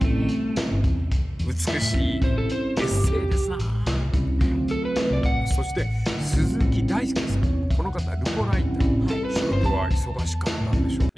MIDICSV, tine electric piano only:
0, 0, Header, 1, 2, 480
1, 0, Start_track
1, 0, Tempo, 549451
1, 17, Time_signature, 4, 2, 24, 8
1, 9691, End_track
2, 0, Start_track
2, 0, Title_t, "Tine electric piano"
2, 0, Program_c, 0, 4
2, 0, Note_on_c, 0, 55, 71
2, 2, Note_on_c, 0, 60, 66
2, 11, Note_on_c, 0, 61, 64
2, 16, Note_on_c, 0, 64, 72
2, 872, Note_off_c, 0, 55, 0
2, 874, Note_off_c, 0, 60, 0
2, 878, Note_off_c, 0, 61, 0
2, 881, Note_off_c, 0, 64, 0
2, 1676, Note_on_c, 0, 55, 67
2, 1684, Note_on_c, 0, 60, 66
2, 1686, Note_on_c, 0, 61, 62
2, 1692, Note_on_c, 0, 64, 82
2, 1902, Note_off_c, 0, 55, 0
2, 1906, Note_off_c, 0, 60, 0
2, 1907, Note_off_c, 0, 61, 0
2, 1910, Note_off_c, 0, 64, 0
2, 1924, Note_on_c, 0, 55, 70
2, 1930, Note_on_c, 0, 60, 61
2, 1934, Note_on_c, 0, 61, 59
2, 1938, Note_on_c, 0, 64, 80
2, 2795, Note_off_c, 0, 55, 0
2, 2798, Note_off_c, 0, 60, 0
2, 2800, Note_off_c, 0, 61, 0
2, 2802, Note_off_c, 0, 64, 0
2, 3603, Note_on_c, 0, 55, 82
2, 3609, Note_on_c, 0, 60, 68
2, 3614, Note_on_c, 0, 61, 71
2, 3618, Note_on_c, 0, 64, 95
2, 3825, Note_off_c, 0, 55, 0
2, 3828, Note_off_c, 0, 60, 0
2, 3831, Note_off_c, 0, 61, 0
2, 3832, Note_off_c, 0, 64, 0
2, 3845, Note_on_c, 0, 54, 73
2, 3848, Note_on_c, 0, 57, 75
2, 3852, Note_on_c, 0, 60, 74
2, 3856, Note_on_c, 0, 65, 87
2, 4716, Note_off_c, 0, 54, 0
2, 4717, Note_off_c, 0, 57, 0
2, 4719, Note_off_c, 0, 60, 0
2, 4721, Note_off_c, 0, 65, 0
2, 5523, Note_on_c, 0, 54, 77
2, 5523, Note_on_c, 0, 57, 79
2, 5530, Note_on_c, 0, 60, 74
2, 5535, Note_on_c, 0, 65, 91
2, 5745, Note_off_c, 0, 57, 0
2, 5746, Note_off_c, 0, 54, 0
2, 5749, Note_off_c, 0, 60, 0
2, 5751, Note_off_c, 0, 65, 0
2, 5764, Note_on_c, 0, 55, 85
2, 5769, Note_on_c, 0, 60, 81
2, 5773, Note_on_c, 0, 61, 73
2, 5776, Note_on_c, 0, 64, 86
2, 6489, Note_on_c, 0, 73, 68
2, 6636, Note_off_c, 0, 55, 0
2, 6639, Note_off_c, 0, 60, 0
2, 6641, Note_off_c, 0, 61, 0
2, 6642, Note_off_c, 0, 64, 0
2, 6716, Note_off_c, 0, 73, 0
2, 6731, Note_on_c, 0, 76, 70
2, 6852, Note_off_c, 0, 76, 0
2, 6853, Note_on_c, 0, 78, 70
2, 7081, Note_off_c, 0, 78, 0
2, 7092, Note_on_c, 0, 76, 68
2, 7202, Note_off_c, 0, 76, 0
2, 7203, Note_on_c, 0, 79, 60
2, 7433, Note_off_c, 0, 79, 0
2, 7439, Note_on_c, 0, 55, 85
2, 7445, Note_on_c, 0, 60, 74
2, 7446, Note_on_c, 0, 78, 66
2, 7447, Note_on_c, 0, 61, 80
2, 7451, Note_on_c, 0, 64, 93
2, 7665, Note_off_c, 0, 55, 0
2, 7667, Note_off_c, 0, 60, 0
2, 7669, Note_off_c, 0, 61, 0
2, 7670, Note_off_c, 0, 64, 0
2, 7675, Note_off_c, 0, 78, 0
2, 7680, Note_on_c, 0, 55, 81
2, 7686, Note_on_c, 0, 60, 75
2, 7691, Note_on_c, 0, 61, 75
2, 7695, Note_on_c, 0, 64, 94
2, 8555, Note_off_c, 0, 55, 0
2, 8558, Note_off_c, 0, 60, 0
2, 8561, Note_off_c, 0, 61, 0
2, 8563, Note_off_c, 0, 64, 0
2, 9361, Note_on_c, 0, 55, 84
2, 9364, Note_on_c, 0, 60, 79
2, 9372, Note_on_c, 0, 61, 69
2, 9377, Note_on_c, 0, 64, 86
2, 9587, Note_off_c, 0, 55, 0
2, 9588, Note_off_c, 0, 60, 0
2, 9592, Note_off_c, 0, 61, 0
2, 9594, Note_off_c, 0, 64, 0
2, 9605, Note_on_c, 0, 55, 80
2, 9610, Note_on_c, 0, 60, 83
2, 9615, Note_on_c, 0, 61, 72
2, 9621, Note_on_c, 0, 64, 88
2, 9691, Note_off_c, 0, 55, 0
2, 9691, Note_off_c, 0, 60, 0
2, 9691, Note_off_c, 0, 61, 0
2, 9691, Note_off_c, 0, 64, 0
2, 9691, End_track
0, 0, End_of_file